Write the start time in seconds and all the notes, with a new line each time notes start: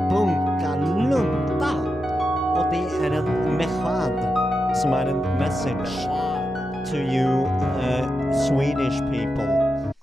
Already playing: F#2 G#3 F#4 G#4 A#4 F#5
0.11 A#5
0.28 F#5
0.46 G#4
0.63 A#4
0.82 F#4
0.99 C#3
1.15 D#2
1.32 G#3
1.50 F#4
1.67 C#5
1.85 G#4
2.03 F#5
2.20 C#6
2.36 F#5
2.55 G#4
2.73 C#5
2.92 F#4
3.09 A#2
3.26 B1
3.46 A#3
3.63 F#4
3.81 D#5
4.01 A#4
4.17 F#5
4.35 D#6
4.51 F#5
4.69 A#4
4.86 D#5
5.05 F#4
5.23 F#2
5.39 B1
5.59 A#3
5.79 G#4
5.97 F#5
6.16 A#4
6.34 G#5
6.55 F#6
6.74 G#5
6.91 A#4
7.08 F#5
7.26 G#4
7.44 F#2
7.61 C#2
7.81 B3
8.01 G#4
8.19 E5
8.39 B4
8.57 G#5
8.75 E6
8.96 G#5
9.18 B4
9.38 E5
9.60 G#4
9.83 G#2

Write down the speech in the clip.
bunka, lunta. Och det er en mechad som er en message Besked. to you uh, Swedish people.